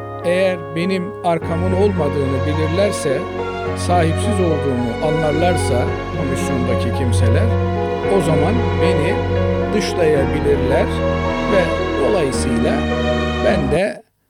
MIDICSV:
0, 0, Header, 1, 11, 480
1, 0, Start_track
1, 0, Key_signature, 6, "major"
1, 0, Tempo, 1197605
1, 568, Time_signature, 4, 2, 24, 8
1, 568, Tempo, 1119403
1, 2008, Tempo, 1084991
1, 3448, Tempo, 1067616
1, 4888, Tempo, 1115242
1, 5982, End_track
2, 0, Start_track
2, 0, Title_t, "Flute section"
2, 0, Program_c, 0, 73
2, 0, Note_on_c, 0, 77, 56
2, 335, Note_off_c, 0, 77, 0
2, 5982, End_track
3, 0, Start_track
3, 0, Title_t, "Cor anglais"
3, 0, Program_c, 1, 69
3, 0, Note_on_c, 1, 75, 63
3, 92, Note_on_c, 1, 73, 48
3, 98, Note_off_c, 1, 75, 0
3, 570, Note_off_c, 1, 73, 0
3, 5982, End_track
4, 0, Start_track
4, 0, Title_t, "Viola section"
4, 0, Program_c, 2, 48
4, 574, Note_on_c, 2, 70, 77
4, 796, Note_off_c, 2, 70, 0
4, 810, Note_on_c, 2, 73, 86
4, 1412, Note_on_c, 2, 77, 82
4, 1413, Note_off_c, 2, 73, 0
4, 1532, Note_off_c, 2, 77, 0
4, 1540, Note_on_c, 2, 75, 84
4, 2013, Note_off_c, 2, 75, 0
4, 2019, Note_on_c, 2, 78, 89
4, 2492, Note_on_c, 2, 73, 85
4, 2498, Note_off_c, 2, 78, 0
4, 2963, Note_off_c, 2, 73, 0
4, 2971, Note_on_c, 2, 71, 99
4, 4403, Note_off_c, 2, 71, 0
4, 4412, Note_on_c, 2, 70, 83
4, 4527, Note_off_c, 2, 70, 0
4, 4527, Note_on_c, 2, 71, 84
4, 4647, Note_off_c, 2, 71, 0
4, 4650, Note_on_c, 2, 73, 106
4, 5363, Note_off_c, 2, 73, 0
4, 5365, Note_on_c, 2, 75, 104
4, 5982, Note_off_c, 2, 75, 0
4, 5982, End_track
5, 0, Start_track
5, 0, Title_t, "Violin section"
5, 0, Program_c, 3, 48
5, 568, Note_on_c, 3, 70, 63
5, 792, Note_off_c, 3, 70, 0
5, 803, Note_on_c, 3, 73, 74
5, 1409, Note_off_c, 3, 73, 0
5, 1410, Note_on_c, 3, 77, 66
5, 1528, Note_on_c, 3, 75, 70
5, 1531, Note_off_c, 3, 77, 0
5, 2004, Note_on_c, 3, 78, 75
5, 2007, Note_off_c, 3, 75, 0
5, 2481, Note_off_c, 3, 78, 0
5, 2492, Note_on_c, 3, 73, 75
5, 2962, Note_off_c, 3, 73, 0
5, 2976, Note_on_c, 3, 71, 85
5, 4405, Note_off_c, 3, 71, 0
5, 4407, Note_on_c, 3, 70, 75
5, 4524, Note_off_c, 3, 70, 0
5, 4532, Note_on_c, 3, 71, 71
5, 4647, Note_off_c, 3, 71, 0
5, 4652, Note_on_c, 3, 73, 86
5, 5364, Note_off_c, 3, 73, 0
5, 5367, Note_on_c, 3, 75, 86
5, 5982, Note_off_c, 3, 75, 0
5, 5982, End_track
6, 0, Start_track
6, 0, Title_t, "Grand piano"
6, 0, Program_c, 4, 0
6, 0, Control_c, 4, 64, 127
6, 0, Note_on_c, 4, 44, 42
6, 0, Note_on_c, 4, 56, 36
6, 88, Note_on_c, 4, 68, 42
6, 235, Note_off_c, 4, 56, 0
6, 329, Note_on_c, 4, 56, 37
6, 477, Note_off_c, 4, 68, 0
6, 566, Note_off_c, 4, 56, 0
6, 568, Note_on_c, 4, 42, 66
6, 576, Control_c, 4, 64, 0
6, 579, Note_off_c, 4, 44, 0
6, 650, Control_c, 4, 64, 127
6, 689, Note_on_c, 4, 54, 52
6, 808, Note_on_c, 4, 70, 54
6, 882, Note_off_c, 4, 54, 0
6, 929, Note_on_c, 4, 73, 50
6, 1002, Note_off_c, 4, 70, 0
6, 1050, Note_on_c, 4, 82, 57
6, 1123, Note_off_c, 4, 73, 0
6, 1166, Note_on_c, 4, 73, 59
6, 1244, Note_off_c, 4, 82, 0
6, 1287, Note_on_c, 4, 66, 55
6, 1361, Note_off_c, 4, 73, 0
6, 1413, Note_on_c, 4, 70, 51
6, 1482, Note_off_c, 4, 66, 0
6, 1515, Note_off_c, 4, 42, 0
6, 1528, Note_on_c, 4, 42, 65
6, 1533, Note_off_c, 4, 70, 0
6, 1540, Control_c, 4, 64, 0
6, 1612, Control_c, 4, 64, 127
6, 1650, Note_on_c, 4, 54, 48
6, 1772, Note_on_c, 4, 68, 51
6, 1842, Note_off_c, 4, 54, 0
6, 1890, Note_on_c, 4, 71, 62
6, 1962, Note_off_c, 4, 68, 0
6, 2009, Note_on_c, 4, 80, 57
6, 2082, Note_off_c, 4, 71, 0
6, 2127, Note_on_c, 4, 71, 62
6, 2203, Note_off_c, 4, 80, 0
6, 2249, Note_on_c, 4, 66, 55
6, 2323, Note_off_c, 4, 71, 0
6, 2367, Note_on_c, 4, 68, 58
6, 2444, Note_off_c, 4, 66, 0
6, 2474, Note_off_c, 4, 42, 0
6, 2490, Note_off_c, 4, 68, 0
6, 2491, Note_on_c, 4, 42, 66
6, 2500, Control_c, 4, 64, 0
6, 2577, Control_c, 4, 64, 127
6, 2609, Note_on_c, 4, 53, 52
6, 2729, Note_on_c, 4, 68, 56
6, 2803, Note_off_c, 4, 53, 0
6, 2847, Note_on_c, 4, 73, 57
6, 2923, Note_off_c, 4, 68, 0
6, 2957, Note_off_c, 4, 42, 0
6, 2963, Note_on_c, 4, 80, 62
6, 3041, Note_off_c, 4, 73, 0
6, 3090, Note_on_c, 4, 73, 66
6, 3159, Note_off_c, 4, 80, 0
6, 3214, Note_on_c, 4, 65, 60
6, 3282, Note_off_c, 4, 73, 0
6, 3327, Note_on_c, 4, 68, 62
6, 3403, Note_off_c, 4, 65, 0
6, 3449, Note_on_c, 4, 42, 72
6, 3520, Note_off_c, 4, 68, 0
6, 3567, Note_on_c, 4, 53, 59
6, 3691, Note_on_c, 4, 68, 60
6, 3760, Note_off_c, 4, 53, 0
6, 3807, Note_on_c, 4, 73, 70
6, 3881, Note_off_c, 4, 68, 0
6, 3912, Note_off_c, 4, 42, 0
6, 3923, Note_on_c, 4, 80, 66
6, 3997, Note_off_c, 4, 73, 0
6, 4044, Note_on_c, 4, 73, 70
6, 4115, Note_off_c, 4, 80, 0
6, 4161, Note_on_c, 4, 65, 67
6, 4235, Note_off_c, 4, 73, 0
6, 4280, Note_on_c, 4, 68, 59
6, 4354, Note_off_c, 4, 65, 0
6, 4401, Note_on_c, 4, 40, 80
6, 4402, Note_off_c, 4, 68, 0
6, 4411, Control_c, 4, 64, 0
6, 4478, Control_c, 4, 64, 127
6, 4529, Note_on_c, 4, 54, 58
6, 4654, Note_on_c, 4, 70, 70
6, 4721, Note_off_c, 4, 54, 0
6, 4771, Note_on_c, 4, 73, 59
6, 4845, Note_off_c, 4, 70, 0
6, 4895, Note_on_c, 4, 82, 65
6, 4961, Note_off_c, 4, 73, 0
6, 5012, Note_on_c, 4, 73, 64
6, 5079, Note_off_c, 4, 82, 0
6, 5129, Note_on_c, 4, 66, 56
6, 5198, Note_off_c, 4, 73, 0
6, 5249, Note_on_c, 4, 70, 52
6, 5316, Note_off_c, 4, 66, 0
6, 5342, Note_off_c, 4, 40, 0
6, 5361, Note_on_c, 4, 39, 72
6, 5365, Note_off_c, 4, 70, 0
6, 5369, Control_c, 4, 64, 0
6, 5448, Control_c, 4, 64, 127
6, 5483, Note_on_c, 4, 54, 51
6, 5607, Note_on_c, 4, 71, 56
6, 5676, Note_off_c, 4, 54, 0
6, 5729, Note_on_c, 4, 66, 56
6, 5800, Note_off_c, 4, 71, 0
6, 5832, Note_off_c, 4, 39, 0
6, 5848, Note_off_c, 4, 66, 0
6, 5850, Note_on_c, 4, 37, 64
6, 5854, Control_c, 4, 64, 0
6, 5931, Control_c, 4, 64, 127
6, 5982, Note_off_c, 4, 37, 0
6, 5982, End_track
7, 0, Start_track
7, 0, Title_t, "Clarinet"
7, 0, Program_c, 5, 71
7, 0, Note_on_c, 5, 65, 42
7, 335, Note_off_c, 5, 65, 0
7, 5982, End_track
8, 0, Start_track
8, 0, Title_t, "Violin section"
8, 0, Program_c, 6, 48
8, 569, Note_on_c, 6, 61, 65
8, 793, Note_off_c, 6, 61, 0
8, 808, Note_on_c, 6, 65, 76
8, 1412, Note_off_c, 6, 65, 0
8, 1414, Note_on_c, 6, 68, 71
8, 1533, Note_off_c, 6, 68, 0
8, 1533, Note_on_c, 6, 66, 72
8, 2009, Note_off_c, 6, 66, 0
8, 2010, Note_on_c, 6, 71, 77
8, 2484, Note_off_c, 6, 71, 0
8, 2494, Note_on_c, 6, 65, 78
8, 2973, Note_off_c, 6, 65, 0
8, 2977, Note_on_c, 6, 65, 76
8, 4388, Note_off_c, 6, 65, 0
8, 4411, Note_on_c, 6, 61, 75
8, 4526, Note_off_c, 6, 61, 0
8, 4529, Note_on_c, 6, 63, 70
8, 4648, Note_off_c, 6, 63, 0
8, 4653, Note_on_c, 6, 64, 93
8, 5362, Note_on_c, 6, 66, 83
8, 5364, Note_off_c, 6, 64, 0
8, 5982, Note_off_c, 6, 66, 0
8, 5982, End_track
9, 0, Start_track
9, 0, Title_t, "Bassoon"
9, 0, Program_c, 7, 70
9, 0, Note_on_c, 7, 61, 43
9, 418, Note_off_c, 7, 61, 0
9, 5982, End_track
10, 0, Start_track
10, 0, Title_t, "Cello section"
10, 0, Program_c, 8, 48
10, 569, Note_on_c, 8, 42, 64
10, 994, Note_off_c, 8, 42, 0
10, 1053, Note_on_c, 8, 42, 62
10, 1477, Note_off_c, 8, 42, 0
10, 1533, Note_on_c, 8, 42, 65
10, 1954, Note_off_c, 8, 42, 0
10, 2013, Note_on_c, 8, 42, 68
10, 2439, Note_off_c, 8, 42, 0
10, 2492, Note_on_c, 8, 42, 72
10, 2916, Note_off_c, 8, 42, 0
10, 2975, Note_on_c, 8, 42, 67
10, 3394, Note_off_c, 8, 42, 0
10, 3452, Note_on_c, 8, 42, 75
10, 3873, Note_off_c, 8, 42, 0
10, 3931, Note_on_c, 8, 42, 75
10, 4349, Note_off_c, 8, 42, 0
10, 4409, Note_on_c, 8, 40, 80
10, 4835, Note_off_c, 8, 40, 0
10, 4890, Note_on_c, 8, 40, 73
10, 5305, Note_off_c, 8, 40, 0
10, 5362, Note_on_c, 8, 39, 75
10, 5789, Note_off_c, 8, 39, 0
10, 5848, Note_on_c, 8, 37, 61
10, 5982, Note_off_c, 8, 37, 0
10, 5982, End_track
11, 0, Start_track
11, 0, Title_t, "Double bass section"
11, 0, Program_c, 10, 48
11, 572, Note_on_c, 10, 30, 70
11, 996, Note_off_c, 10, 30, 0
11, 1053, Note_on_c, 10, 30, 70
11, 1477, Note_off_c, 10, 30, 0
11, 1535, Note_on_c, 10, 30, 67
11, 1954, Note_off_c, 10, 30, 0
11, 2009, Note_on_c, 10, 30, 73
11, 2437, Note_off_c, 10, 30, 0
11, 2493, Note_on_c, 10, 30, 73
11, 2916, Note_off_c, 10, 30, 0
11, 2975, Note_on_c, 10, 30, 76
11, 3394, Note_off_c, 10, 30, 0
11, 3450, Note_on_c, 10, 30, 79
11, 3872, Note_off_c, 10, 30, 0
11, 3930, Note_on_c, 10, 30, 78
11, 4349, Note_off_c, 10, 30, 0
11, 4405, Note_on_c, 10, 28, 86
11, 4832, Note_off_c, 10, 28, 0
11, 4891, Note_on_c, 10, 28, 78
11, 5306, Note_off_c, 10, 28, 0
11, 5365, Note_on_c, 10, 39, 69
11, 5791, Note_off_c, 10, 39, 0
11, 5851, Note_on_c, 10, 37, 64
11, 5982, Note_off_c, 10, 37, 0
11, 5982, End_track
0, 0, End_of_file